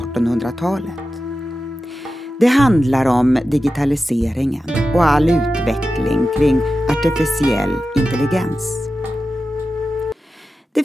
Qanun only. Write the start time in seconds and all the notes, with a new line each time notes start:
Already playing: E4
4.68 D4
4.76 E4
5.29 F4
5.54 G4
5.82 A4
6.89 A#4
7.16 A4
7.43 A#4
7.97 A4
8.06 G4
8.14 A4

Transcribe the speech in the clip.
1800-talet. Det handlar om digitaliseringen och all utveckling kring artificiell intelligens. Det